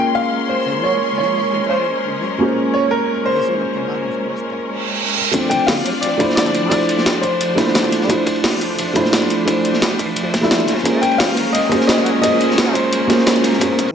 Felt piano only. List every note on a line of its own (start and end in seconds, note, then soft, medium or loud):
0.00 2.37 A#3 medium
0.00 2.38 C#4 medium
0.00 2.39 F4 medium
0.00 2.39 G#4 medium
0.00 2.40 A#4 medium
2.38 5.13 A#3 medium
2.38 5.14 C#4 medium
2.38 5.15 F4 medium
2.38 5.15 G#4 medium
2.43 5.16 C5 medium
5.31 6.16 A3 medium
5.31 6.18 C4 medium
5.31 6.17 D4 medium
5.31 6.19 F4 medium
5.36 6.19 C5 medium
6.17 6.68 A3 medium
6.17 6.69 D4 medium
6.17 6.70 E4 medium
6.17 6.70 F4 medium
6.23 6.71 C5 medium
6.69 7.54 A3 medium
6.69 7.55 D4 medium
6.69 7.56 E4 medium
6.69 7.57 F4 medium
6.74 7.57 C5 medium
7.55 8.06 A3 medium
7.55 8.07 D4 medium
7.55 8.08 E4 medium
7.55 8.08 F4 medium
7.60 8.09 C5 loud
8.07 8.92 A3 medium
8.07 8.93 D4 medium
8.07 8.94 E4 medium
8.07 8.95 F4 medium
8.12 8.95 C5 medium
8.93 9.44 A3 medium
8.93 9.45 D4 medium
8.93 9.46 E4 medium
8.93 9.46 F4 medium
8.99 9.47 C5 loud
9.45 10.31 A3 medium
9.45 10.31 D4 medium
9.45 10.32 E4 medium
9.45 10.33 F4 medium
9.50 10.33 C5 medium
10.41 10.67 A3 medium
10.41 10.67 D4 medium
10.41 10.67 E4 medium
10.41 10.68 F4 medium
10.41 10.68 E5 loud
10.83 11.68 A#3 medium
10.83 11.69 C#4 medium
10.83 11.70 F4 medium
10.83 11.70 G#4 medium
10.88 11.71 C5 medium
11.69 12.19 A#3 medium
11.69 12.21 C#4 medium
11.69 12.21 F4 medium
11.69 12.22 G#4 medium
11.74 12.23 C5 loud
12.21 13.06 A#3 medium
12.21 13.07 C#4 medium
12.21 13.08 F4 medium
12.21 13.08 G#4 medium
12.26 13.09 C5 medium
13.07 13.57 A#3 medium
13.07 13.59 C#4 medium
13.07 13.59 F4 medium
13.07 13.60 G#4 medium
13.12 13.61 C5 loud
13.59 13.91 A#3 medium
13.59 13.91 C#4 medium
13.59 13.91 F4 medium
13.59 13.91 G#4 medium
13.64 13.91 C5 medium